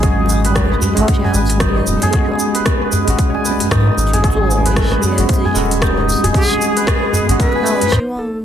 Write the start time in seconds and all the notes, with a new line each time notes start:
Already playing: G#1 C#4 D#4 F#4 B4 D#5 G#5
0.00 G#3 C#4 G#4, kick, open hi-hat, shaker
0.05 F#4
0.29 shaker
0.44 B4, open hi-hat, djembe tone, shaker
0.56 kick, cross-stick, open hi-hat, shaker
0.72 B4
0.81 djembe slap, djembe bass, shaker
0.95 G#1 G#3 C#4 F#4, open hi-hat, shaker
1.08 kick, open hi-hat, shaker
1.24 G#5, djembe bass
1.34 G#1 B4, djembe tone, shaker
1.50 open hi-hat, shaker
1.60 D#4, kick, cross-stick, open hi-hat, shaker
1.76 D#5, djembe tone
1.87 D#1, djembe tone, shaker
2.02 G#4, open hi-hat, djembe slap, djembe bass, shaker
2.11 G#3 C#4 G#4, kick, open hi-hat, shaker
2.15 F#4
2.39 shaker
2.55 B4, open hi-hat, shaker
2.66 kick, cross-stick, open hi-hat, shaker
2.82 B4
2.92 djembe slap, djembe bass, shaker
3.05 G#1 G#3 C#4, open hi-hat, shaker
3.09 F#4
3.19 kick, open hi-hat, shaker
3.34 G#5
3.45 B4, djembe tone, shaker
3.60 open hi-hat, djembe tone, shaker
3.71 G#2 D#4, kick, cross-stick, open hi-hat, shaker
3.87 D#5
3.97 G#1, djembe slap, djembe tone, shaker
4.13 G#4, open hi-hat, djembe bass, shaker
4.22 G#3 C#4 G#4, kick, open hi-hat, shaker
4.26 F#4
4.51 shaker
4.66 B4, open hi-hat, djembe tone, shaker
4.76 kick, cross-stick, open hi-hat, shaker
4.92 B4, cross-stick
5.03 djembe slap, djembe bass, shaker
5.18 G#1 G#3 C#4 F#4, open hi-hat, djembe tone, shaker
5.29 kick, open hi-hat, shaker
5.45 G#5, djembe bass
5.54 D#1 G#3 C#4 B4, djembe tone, shaker
5.58 F#4
5.71 open hi-hat, shaker
5.82 D#4, kick, cross-stick, open hi-hat, shaker
5.97 D#5, djembe tone
6.09 djembe tone, shaker
6.23 D#1 G#4, open hi-hat, djembe slap, djembe bass, shaker
6.33 G#3 C#4 G4 G#4, kick, open hi-hat, shaker
6.37 F#4
6.49 G#4
6.62 shaker
6.76 B4, open hi-hat, shaker
6.87 kick, cross-stick, open hi-hat, shaker
7.03 B4
7.13 djembe slap, djembe bass, shaker
7.27 G#1 G#3 C#4, open hi-hat, shaker
7.31 F#4
7.40 B4, kick, open hi-hat, shaker
7.55 G#5
7.66 B4, shaker
7.82 open hi-hat, djembe tone, shaker
7.92 G#2 D#4, kick, cross-stick, open hi-hat, shaker